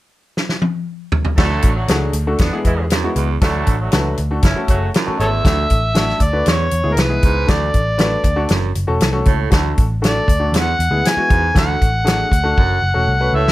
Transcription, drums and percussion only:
0.37 snare medium
0.49 snare medium
0.62 high tom medium
1.12 floor tom loud
1.25 floor tom medium
1.38 kick loud
1.38 snare loud
1.38 crash medium
1.62 kick medium
1.62 closed hi-hat medium
1.88 snare medium
1.88 closed hi-hat medium
2.13 closed hi-hat medium
2.38 kick medium
2.38 snare loud
2.38 closed hi-hat medium
2.65 kick medium
2.65 closed hi-hat medium
2.90 snare loud
2.90 closed hi-hat medium
3.16 closed hi-hat medium
3.41 kick loud
3.41 snare loud
3.41 closed hi-hat medium
3.67 kick medium
3.67 closed hi-hat medium
3.92 snare loud
3.92 closed hi-hat medium
4.17 closed hi-hat medium
4.42 kick medium
4.42 snare medium
4.42 closed hi-hat medium
4.68 kick medium
4.68 closed hi-hat medium
4.94 snare loud
4.94 closed hi-hat medium
5.20 closed hi-hat medium
5.45 kick loud
5.45 snare loud
5.45 closed hi-hat medium
5.70 kick medium
5.70 closed hi-hat medium
5.95 snare loud
5.95 closed hi-hat medium
6.09 snare soft
6.20 kick medium
6.20 closed hi-hat medium
6.46 snare medium
6.46 closed hi-hat medium
6.71 closed hi-hat medium
6.97 snare medium
6.97 closed hi-hat medium
7.23 kick medium
7.23 closed hi-hat medium
7.48 kick loud
7.48 snare loud
7.48 closed hi-hat medium
7.74 kick medium
7.74 closed hi-hat medium
7.99 snare loud
7.99 closed hi-hat medium
8.24 kick medium
8.24 closed hi-hat medium
8.49 snare loud
8.49 closed hi-hat medium
8.75 closed hi-hat medium
9.00 snare loud
9.00 closed hi-hat medium
9.25 kick medium
9.25 closed hi-hat medium
9.51 kick medium
9.51 snare loud
9.51 closed hi-hat medium
9.78 kick medium
9.78 closed hi-hat medium
10.04 snare loud
10.04 closed hi-hat medium
10.28 kick medium
10.28 closed hi-hat medium
10.54 snare loud
10.54 closed hi-hat medium
10.80 closed hi-hat medium
11.05 snare medium
11.05 closed hi-hat medium
11.30 kick medium
11.30 closed hi-hat medium
11.56 kick loud
11.56 snare loud
11.56 closed hi-hat medium
11.82 kick medium
11.82 closed hi-hat medium
12.07 snare loud
12.07 closed hi-hat medium
12.32 kick medium
12.32 closed hi-hat medium
12.58 kick medium
13.48 snare medium

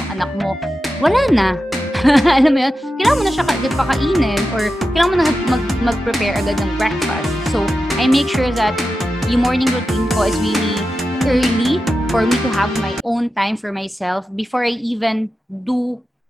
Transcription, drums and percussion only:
0.84 snare loud
1.06 kick medium
1.28 kick loud
1.72 snare loud
1.95 kick medium
2.17 kick loud
2.17 snare medium
3.05 kick loud
3.05 closed hi-hat medium
3.05 crash medium
3.27 closed hi-hat medium
3.49 snare loud
3.49 closed hi-hat medium
3.71 kick medium
3.71 open hi-hat medium
3.93 kick loud
3.93 closed hi-hat medium
4.15 kick medium
4.15 closed hi-hat medium
4.37 snare loud
4.37 closed hi-hat medium
4.59 open hi-hat medium
4.81 kick loud
4.81 closed hi-hat medium
5.03 closed hi-hat medium
5.25 snare loud
5.25 closed hi-hat medium
5.47 kick medium
5.47 open hi-hat medium
5.69 kick loud
5.69 closed hi-hat medium
5.92 closed hi-hat medium
6.14 snare loud
6.14 closed hi-hat medium
6.36 kick medium
6.36 open hi-hat medium
6.58 kick loud
6.58 closed hi-hat medium
6.80 closed hi-hat medium
7.02 snare loud
7.02 closed hi-hat medium
7.24 kick medium
7.24 open hi-hat medium
7.46 kick loud
7.46 closed hi-hat medium
7.68 kick loud
7.68 closed hi-hat medium
7.90 snare loud
7.90 closed hi-hat medium
8.12 open hi-hat medium
8.34 kick loud
8.34 closed hi-hat medium
8.56 closed hi-hat medium
8.78 snare loud
8.78 closed hi-hat medium
9.00 kick medium
9.00 closed hi-hat medium
9.22 kick loud
9.22 closed hi-hat medium
9.45 closed hi-hat medium
9.67 snare loud
9.67 closed hi-hat medium
9.89 kick loud
9.89 open hi-hat medium
10.11 kick loud
10.11 closed hi-hat medium
10.11 crash loud
10.33 closed hi-hat medium
10.55 snare loud
10.55 closed hi-hat medium
10.77 closed hi-hat medium
10.99 closed hi-hat medium
11.21 kick loud
11.21 closed hi-hat medium
11.43 snare loud
11.43 closed hi-hat medium
11.65 closed hi-hat medium
11.87 kick loud
11.87 closed hi-hat medium
12.09 closed hi-hat medium
12.31 snare loud
12.31 closed hi-hat medium
12.53 closed hi-hat medium
12.76 closed hi-hat medium

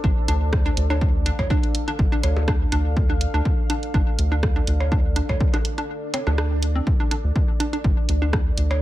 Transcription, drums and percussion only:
0.04 kick loud
0.28 closed hi-hat medium
0.53 kick loud
0.53 cross-stick loud
0.77 closed hi-hat medium
0.90 percussion blips medium
1.01 kick loud
1.26 closed hi-hat medium
1.39 kick medium
1.39 percussion blips medium
1.50 kick loud
1.63 closed hi-hat soft
1.75 closed hi-hat medium
1.88 closed hi-hat soft
1.99 kick loud
2.23 closed hi-hat medium
2.23 percussion blips medium
2.37 percussion blips medium
2.48 kick loud
2.48 cross-stick loud
2.72 closed hi-hat medium
2.97 kick loud
3.21 closed hi-hat medium
3.45 kick loud
3.70 closed hi-hat medium
3.83 closed hi-hat soft
3.94 kick loud
4.19 closed hi-hat medium
4.43 kick loud
4.43 cross-stick loud
4.67 closed hi-hat medium
4.80 percussion blips medium
4.92 kick loud
5.16 closed hi-hat medium
5.29 kick medium
5.29 percussion blips medium
5.40 kick loud
5.54 closed hi-hat soft
5.54 percussion blips medium
5.65 closed hi-hat medium
5.78 closed hi-hat soft
6.14 closed hi-hat medium
6.14 percussion blips medium
6.27 percussion blips medium
6.38 cross-stick loud
6.63 closed hi-hat medium
6.87 kick loud
7.11 closed hi-hat medium
7.36 kick loud
7.60 closed hi-hat medium
7.73 closed hi-hat soft
7.84 kick loud
8.09 closed hi-hat medium
8.33 kick loud
8.33 cross-stick loud
8.58 closed hi-hat medium
8.71 percussion blips medium

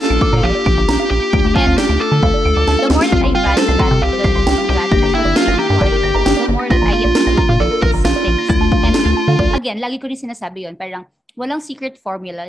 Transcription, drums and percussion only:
0.21 kick medium
0.66 kick medium
0.89 snare loud
1.33 kick loud
1.55 kick medium
1.78 snare loud
2.23 kick medium
2.68 snare medium
2.90 snare medium
3.01 snare medium
3.12 kick loud
3.57 snare loud
3.79 kick medium
4.24 kick loud
4.47 snare loud
4.92 kick loud
5.36 snare loud
5.81 kick medium
6.26 snare loud
6.71 kick loud
7.15 snare loud
7.38 kick medium
7.82 kick loud
8.05 snare loud
8.50 kick loud
8.72 kick loud
8.94 snare loud
9.39 kick medium

